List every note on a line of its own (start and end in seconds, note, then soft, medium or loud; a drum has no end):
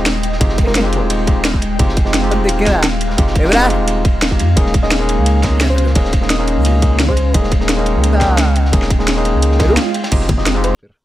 0.00 0.39 D#1 medium
0.00 4.53 G#3 medium
0.00 1.77 D#5 medium
0.00 4.53 G5 medium
0.05 snare loud
0.05 closed hi-hat medium
0.05 ride medium
0.23 closed hi-hat medium
0.23 ride medium
0.32 snare soft
0.40 1.03 F1 loud
0.40 0.56 G#3 loud
0.40 0.56 C4 medium
0.40 0.57 D#4 medium
0.40 0.57 F4 medium
0.40 0.57 G4 loud
0.40 kick loud
0.40 closed hi-hat loud
0.40 ride medium
0.49 snare medium
0.58 kick loud
0.58 closed hi-hat medium
0.58 ride medium
0.66 0.82 G#3 medium
0.66 0.82 C4 medium
0.66 0.82 D#4 medium
0.66 0.82 F4 medium
0.66 0.83 G4 loud
0.66 0.72 A#4 medium
0.66 snare soft
0.75 0.81 A#4 medium
0.75 snare loud
0.75 closed hi-hat loud
0.75 ride medium
0.83 1.25 G#3 medium
0.83 1.25 C4 medium
0.83 1.25 D#4 medium
0.83 1.26 F4 medium
0.83 1.26 G4 loud
0.83 snare soft
0.92 closed hi-hat medium
0.92 ride medium
1.02 1.78 D#1 medium
1.10 closed hi-hat loud
1.10 ride medium
1.27 1.43 G#3 medium
1.27 1.43 C4 medium
1.27 1.43 D#4 medium
1.27 1.44 F4 medium
1.27 1.44 G4 medium
1.27 kick loud
1.27 closed hi-hat medium
1.27 ride medium
1.45 snare loud
1.45 closed hi-hat medium
1.45 ride loud
1.54 kick medium
1.62 closed hi-hat medium
1.62 ride medium
1.79 2.42 F1 loud
1.79 1.95 G#3 loud
1.79 1.95 C4 medium
1.79 1.95 D#4 medium
1.79 1.96 F4 medium
1.79 1.96 G4 loud
1.79 7.30 F5 medium
1.79 kick loud
1.79 closed hi-hat loud
1.79 ride medium
1.89 snare medium
1.97 kick loud
1.97 closed hi-hat medium
1.97 ride medium
2.05 2.20 G#3 medium
2.05 2.21 C4 medium
2.05 2.21 D#4 medium
2.05 2.21 F4 medium
2.05 2.21 G4 medium
2.05 snare soft
2.14 snare loud
2.14 closed hi-hat medium
2.14 ride medium
2.21 2.63 G#3 medium
2.21 2.64 C4 medium
2.21 2.64 D#4 medium
2.21 2.64 F4 medium
2.21 2.65 G4 loud
2.31 closed hi-hat medium
2.31 ride medium
2.41 3.17 D#1 medium
2.48 closed hi-hat loud
2.48 ride medium
2.65 2.82 G#3 medium
2.65 2.82 C4 medium
2.65 2.82 D#4 medium
2.65 2.82 F4 medium
2.65 2.82 G4 medium
2.65 kick medium
2.65 snare medium
2.65 snare soft
2.65 closed hi-hat medium
2.65 ride medium
2.83 snare loud
2.83 closed hi-hat loud
2.83 ride loud
3.01 closed hi-hat medium
3.01 ride medium
3.10 snare soft
3.17 3.81 F1 loud
3.17 3.34 G#3 loud
3.17 3.34 C4 medium
3.17 3.34 D#4 medium
3.17 3.34 F4 medium
3.17 3.34 G4 loud
3.17 kick loud
3.17 closed hi-hat medium
3.17 ride medium
3.27 snare medium
3.35 kick loud
3.35 closed hi-hat medium
3.35 ride medium
3.44 3.59 G#3 medium
3.44 3.59 C4 medium
3.44 3.60 D#4 medium
3.44 3.60 F4 medium
3.44 3.60 G4 medium
3.44 snare soft
3.53 snare loud
3.53 closed hi-hat medium
3.53 ride medium
3.61 4.02 G#3 medium
3.61 4.03 C4 medium
3.61 4.03 D#4 medium
3.61 4.03 F4 medium
3.61 4.04 G4 loud
3.61 snare soft
3.70 closed hi-hat medium
3.70 ride medium
3.79 4.33 D#1 medium
3.88 closed hi-hat medium
3.88 ride medium
4.05 kick loud
4.05 closed hi-hat medium
4.05 ride medium
4.22 snare loud
4.22 closed hi-hat medium
4.22 ride medium
4.30 4.41 F1 medium
4.30 4.47 G#3 medium
4.30 4.47 C4 medium
4.30 4.47 D#4 medium
4.30 4.47 F4 medium
4.30 4.47 G4 medium
4.30 kick medium
4.39 4.55 F2 loud
4.39 closed hi-hat medium
4.39 ride medium
4.56 5.19 D#1 loud
4.56 4.72 G#3 loud
4.56 10.75 G#3 medium
4.56 4.73 A#3 medium
4.56 4.73 C#4 medium
4.56 10.08 C#4 medium
4.56 4.73 D#4 medium
4.56 4.73 G#4 loud
4.56 kick loud
4.56 closed hi-hat medium
4.56 ride medium
4.66 snare soft
4.74 kick loud
4.74 closed hi-hat medium
4.74 ride medium
4.82 4.98 G#3 medium
4.82 4.98 A#3 medium
4.82 4.98 C#4 medium
4.82 4.98 D#4 medium
4.82 4.99 G#4 loud
4.82 5.04 D#5 medium
4.82 snare medium
4.91 snare loud
4.91 closed hi-hat medium
4.91 ride loud
4.99 5.41 G#3 medium
4.99 5.41 A#3 medium
4.99 5.41 C#4 medium
4.99 5.42 D#4 medium
4.99 5.42 G#4 loud
5.09 closed hi-hat medium
5.09 ride medium
5.18 5.94 C#2 medium
5.26 closed hi-hat medium
5.26 ride medium
5.43 5.59 G#3 medium
5.43 5.59 A#3 medium
5.43 5.59 C#4 medium
5.43 5.60 D#4 medium
5.43 5.60 G#4 medium
5.43 kick medium
5.43 snare soft
5.43 snare medium
5.43 closed hi-hat medium
5.43 ride medium
5.61 snare loud
5.61 closed hi-hat medium
5.61 ride medium
5.70 5.91 C5 medium
5.78 closed hi-hat medium
5.78 ride medium
5.86 snare soft
5.95 6.58 D#1 loud
5.95 6.11 G#3 loud
5.95 6.11 A#3 medium
5.95 6.12 C#4 medium
5.95 6.12 D#4 medium
5.95 6.12 G#4 loud
5.95 kick loud
5.95 closed hi-hat medium
5.95 ride loud
6.05 snare medium
6.13 kick loud
6.13 closed hi-hat medium
6.13 ride medium
6.21 6.37 G#3 medium
6.21 6.37 A#3 medium
6.21 6.37 C#4 medium
6.21 6.37 D#4 medium
6.21 6.37 G#4 medium
6.21 snare soft
6.30 6.51 D#5 medium
6.30 snare loud
6.30 closed hi-hat medium
6.30 ride medium
6.38 6.80 G#3 medium
6.38 6.80 A#3 medium
6.38 6.80 C#4 medium
6.38 6.81 D#4 medium
6.38 6.81 G#4 loud
6.38 snare soft
6.48 closed hi-hat medium
6.48 ride medium
6.57 7.33 C#2 medium
6.65 closed hi-hat medium
6.65 ride medium
6.82 6.98 G#3 medium
6.82 6.98 A#3 medium
6.82 6.98 C#4 medium
6.82 6.98 D#4 medium
6.82 6.99 G#4 medium
6.82 kick loud
6.82 closed hi-hat medium
6.82 ride medium
6.99 snare loud
6.99 closed hi-hat medium
6.99 ride medium
7.08 7.43 C5 medium
7.08 kick medium
7.17 closed hi-hat medium
7.17 ride medium
7.34 7.97 D#1 loud
7.34 7.50 G#3 loud
7.34 7.50 A#3 medium
7.34 7.50 C#4 medium
7.34 7.50 D#4 medium
7.34 7.51 G#4 loud
7.34 10.75 G5 medium
7.34 kick loud
7.34 closed hi-hat medium
7.34 ride medium
7.44 snare medium
7.52 kick loud
7.52 closed hi-hat medium
7.52 ride medium
7.60 7.76 G#3 medium
7.60 7.76 A#3 medium
7.60 7.76 C#4 medium
7.60 7.76 D#4 medium
7.60 7.76 G#4 medium
7.60 snare soft
7.69 snare loud
7.69 closed hi-hat medium
7.69 ride medium
7.77 8.18 G#3 medium
7.77 8.19 A#3 medium
7.77 8.19 C#4 medium
7.77 8.19 D#4 medium
7.77 8.20 G#4 loud
7.86 closed hi-hat medium
7.86 ride medium
7.95 8.72 C#2 medium
8.03 closed hi-hat medium
8.03 ride medium
8.20 8.37 G#3 medium
8.20 8.37 A#3 medium
8.20 8.37 C#4 medium
8.20 8.37 D#4 medium
8.20 8.37 G#4 medium
8.20 kick medium
8.20 snare soft
8.20 snare medium
8.20 closed hi-hat medium
8.20 ride medium
8.37 snare loud
8.37 closed hi-hat medium
8.37 ride medium
8.56 closed hi-hat medium
8.56 ride medium
8.65 snare soft
8.72 9.36 D#1 loud
8.72 8.89 G#3 loud
8.72 8.89 A#3 medium
8.72 8.89 C#4 medium
8.72 8.89 D#4 medium
8.72 8.89 G#4 loud
8.72 kick loud
8.72 closed hi-hat loud
8.72 ride medium
8.82 snare soft
8.82 snare medium
8.90 kick loud
8.90 closed hi-hat medium
8.90 ride medium
8.99 9.14 G#3 medium
8.99 9.14 A#3 medium
8.99 9.15 C#4 medium
8.99 9.15 D#4 medium
8.99 9.15 G#4 medium
8.99 snare soft
9.08 snare loud
9.08 closed hi-hat medium
9.08 ride medium
9.15 9.57 G#3 medium
9.15 9.57 A#3 medium
9.15 9.58 C#4 medium
9.15 9.58 D#4 medium
9.15 9.58 G#4 loud
9.15 snare soft
9.25 closed hi-hat medium
9.25 ride medium
9.34 9.77 C#2 medium
9.42 closed hi-hat loud
9.42 ride medium
9.42 swell medium
9.51 snare soft
9.59 9.75 G#3 medium
9.59 9.75 A#3 medium
9.59 9.76 C#4 medium
9.59 9.76 D#4 medium
9.59 9.76 G#4 medium
9.59 kick loud
9.59 snare loud
9.59 closed hi-hat medium
9.59 ride medium
9.77 snare loud
9.77 closed hi-hat medium
9.77 ride medium
9.94 closed hi-hat medium
9.94 ride medium
10.04 snare loud
10.04 ride medium
10.11 10.74 F1 loud
10.11 10.27 G#3 loud
10.11 10.28 C4 medium
10.11 10.28 D#4 medium
10.11 10.28 F4 medium
10.11 10.28 G4 loud
10.11 10.75 D#5 medium
10.11 kick loud
10.11 closed hi-hat loud
10.11 ride medium
10.11 crash medium
10.21 snare medium
10.29 kick loud
10.29 closed hi-hat medium
10.29 ride medium
10.29 high conga medium
10.37 10.53 G#3 medium
10.37 10.53 C4 medium
10.37 10.53 D#4 medium
10.37 10.53 F4 medium
10.37 10.54 G4 medium
10.37 10.59 D#5 medium
10.37 snare soft
10.46 snare loud
10.46 closed hi-hat loud
10.46 ride medium
10.54 10.75 G#3 medium
10.54 10.75 C4 medium
10.54 10.75 D#4 medium
10.54 10.75 F4 medium
10.54 10.75 G4 loud
10.64 10.75 C5 medium
10.64 closed hi-hat medium
10.64 ride medium